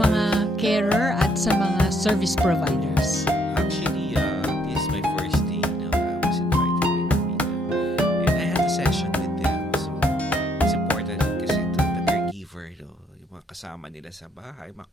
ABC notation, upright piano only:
X:1
M:6/8
L:1/16
Q:3/8=68
K:Fm
V:1 name="Upright piano"
[F,A,C]2 A,2 C2 F,2 A,2 C2 | G,2 C2 E2 G,2 C2 E2 | G,2 C2 E2 G,2 C2 E2 | A,2 C2 F2 A,2 C2 F2 |
A,2 C2 F2 A,2 C2 F2 | G,2 C2 E2 G,2 C2 E2 | A,2 C2 E F A,2 C2 F2 |]